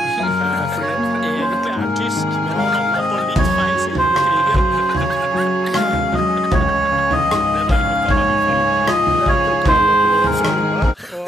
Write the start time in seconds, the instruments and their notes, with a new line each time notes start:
Already playing: grand piano G#2 F4 G#4, string section G#2 F3 C#4 G#4, melodica G#5
0.19 grand piano F#2, string section F#3 A#3, melodica A#4
0.58 grand piano C#3
0.82 melodica C#5
0.98 grand piano A#3
1.37 grand piano C#4
1.41 melodica C5
1.76 grand piano G#2, string section C3 G#4, melodica A#4
2.16 grand piano D#3
2.56 grand piano G#3, melodica F5
2.96 grand piano C4, melodica D#5
3.35 grand piano F#2, string section F#3 C#4 G#4, melodica C#5, kick, floor tom, crash
3.75 grand piano F#3
3.90 melodica C#5
3.95 melodica C5, floor tom
4.15 grand piano C#3, cross-stick
4.54 grand piano F#3, melodica C5, kick
4.94 grand piano C#3, melodica C#5, floor tom
5.34 grand piano F#3
5.73 grand piano G#3, melodica F5, cross-stick
5.93 floor tom
6.12 grand piano F#3, melodica D#5, floor tom
6.52 grand piano C#2, string section F3 G#4, melodica C#5, kick, floor tom
6.91 grand piano C#3
7.11 melodica D#5, floor tom
7.30 grand piano G#2, cross-stick
7.69 grand piano C#3, melodica F5, kick
8.08 grand piano G#2, melodica C#5, kick, floor tom
8.48 grand piano C#3
8.87 grand piano F3, melodica D#5, cross-stick
9.07 floor tom
9.26 grand piano C#3, melodica C#5, kick
9.65 steel-string acoustic guitar G#2 D#3 G#3 C4 D#4 G#4, grand piano G#2, string section G#3 D#4, melodica C5, kick, floor tom
10.04 grand piano C4
10.24 melodica A#4, floor tom
10.43 grand piano D#3, steel-string acoustic guitar G#3 C4 D#4 G#4, cross-stick
10.82 grand piano C4, melodica A#4, kick